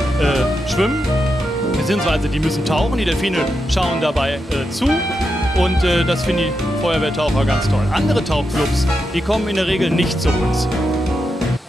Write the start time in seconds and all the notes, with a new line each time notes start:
Already playing: D5
0.00 C2 D#3 G3 D4 F4, snare, ride
0.22 F3 A#3 D4 D#4 G4 D5 D#5 F5, kick
0.35 A#1 D#3 G3 D4 F4 D#5, hi-hat pedal, ride
0.57 ride
0.69 G#1 G#3 C4 F#4 A#4 F5, ride
1.04 C2 G#3 C4 F#4 A#4 D#5, hi-hat pedal, ride
1.26 ride
1.38 A#1 G#3 C4 F#4 A#4, ride
1.62 F#3 A#3 C4 D#4 G#4
1.73 G#1 G#3 C4 F#4 A#4 C5, hi-hat pedal, ride
1.97 G4 A#4 D5 F5
2.08 G1 G3 D4 F4 A#4, ride
2.43 A1 G3 D4 F4 A#4, hi-hat pedal, ride
2.65 F3 G3 A#3 D4 G4, ride
2.78 A#1 G3 D4 F4 A#4, ride
3.12 F2 G3 D4 F4 A#4, hi-hat pedal, ride
3.34 E3 A#3 C4 D#4 G#4 A#4 C5 E5, ride
3.46 C2 C3 A#3 E4 G#4, ride
3.69 kick
3.81 D#2 C3 A#3 E4 G#4 A#4 C5 E5, hi-hat pedal, ride
4.15 E2 C3 A#3 E4 G#4, ride
4.49 F#2 C3 A#3 E4, hi-hat pedal, ride
4.53 G#4
4.85 F2 F3 A#3 D#4 G#4 A#4 D#5 G5, ride
4.89 G#4 G5
4.98 snare
5.09 snare
5.19 D#2 F3 A#3 D#4 G#4 A#4 D#5 G5, snare, hi-hat pedal, ride
5.25 G#5
5.42 G5, kick, ride
5.54 D2 F3 A#3 D#4 G#4, ride
5.77 F5, kick, crash
5.88 C2 F3 A#3 D#4 G#4, hi-hat pedal
6.11 D#5, ride
6.23 A#1 A#2 G#3 D4 F4 C5, ride
6.58 G#1 A#2 G#3 D4 F4 D5, hi-hat pedal, ride
6.81 ride
6.93 A#1 A#2 G#3 D4 F4 F5, ride
7.27 G#1 A#2 F3 G#3 A#3 D4 F4 G#4, hi-hat pedal, ride
7.49 G4 D5 D#5 F5, ride
7.61 G1 D#3 G3 D4 F4, ride
7.96 G#1 D#3 G3 A#3 D4 F4, hi-hat pedal, ride
8.18 muted upright bass stroke, ride
8.30 A#1 D#3 G3 D4, ride
8.34 F4
8.53 G4 D5 D#5 F5, snare
8.64 C2 D#3 G3 D4 F4, hi-hat pedal, ride
8.87 A#4 C#5 E5 G#5, ride
8.99 C#2 F#3 C#4 E4 A#4, ride
9.33 D#2 F#3 C#4 E4 A#4, hi-hat pedal, ride
9.55 ride
9.68 E2 F#3 C#4 E4 A#4, mid tom
9.79 mid tom
9.91 E3 F#3 A#3 C#4 F#4, mid tom
10.02 F#2 F#3 C#4 E4 A#4, snare, hi-hat pedal
10.24 D#3 F#3 A#3 B3 F#4 A#4 B4 D#5 F#5, kick, crash
10.37 B1 B2 D#3 F#3 A#3 B3 D#4 F#4
10.71 C#2 B2 D#3 F#3 A#3 B3 D#4 F#4, snare, hi-hat pedal, ride
10.94 ride
11.06 D#2 B2 F#3 A#3 B3 C#4 D#4, ride
11.41 B1 B2 F#3 A#3 D#4, snare, hi-hat pedal, ride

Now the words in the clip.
äh, schwimmen. Beziehungsweise die müssen tauchen, die Delfine schauen dabei äh, zu und äh, das finden die Feuerwehrtaucher ganz toll. Andere Tauchclubs, die kommen in der Regel nicht zu uns.